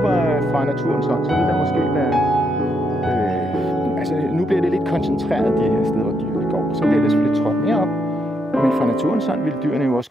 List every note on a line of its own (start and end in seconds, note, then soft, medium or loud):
0.00 3.08 B1 soft
0.00 1.31 B4 medium
0.08 0.84 D3 soft
0.08 0.84 B3 soft
0.08 0.84 F#4 soft
0.08 0.85 G#4 soft
0.87 1.27 D3 soft
0.87 1.28 B3 soft
0.87 1.28 F#4 soft
0.87 1.28 G#4 soft
1.29 1.72 F#2 soft
1.29 2.14 F#5 medium
1.74 2.55 D3 soft
1.74 2.55 B3 soft
1.74 2.55 F#4 soft
1.74 2.55 G#4 soft
2.12 3.04 G#5 medium
2.59 3.01 D3 soft
2.59 3.01 B3 soft
2.59 3.02 F#4 soft
2.59 3.02 G#4 soft
3.03 3.52 F#2 soft
3.03 6.34 F#5 medium
3.53 4.46 E3 soft
3.53 4.46 C#4 soft
3.53 4.46 F#4 soft
3.53 4.46 A4 soft
4.49 4.92 E3 soft
4.49 4.92 C#4 soft
4.49 4.92 F#4 soft
4.49 4.92 A4 soft
4.96 5.39 C#2 soft
5.39 6.31 E3 soft
5.39 6.84 A3 medium
5.39 6.31 C#4 soft
5.39 6.32 F#4 soft
5.39 6.32 A4 soft
6.35 6.81 E3 soft
6.35 6.81 C#4 soft
6.35 6.81 F#4 soft
6.35 6.81 A4 soft
6.82 10.02 A2 soft
6.82 8.55 D4 medium
7.71 9.08 E3 soft
8.54 10.02 C4 medium
8.54 10.02 G4 soft
8.54 10.02 A4 soft
8.54 10.02 E5 soft
8.54 10.02 B5 soft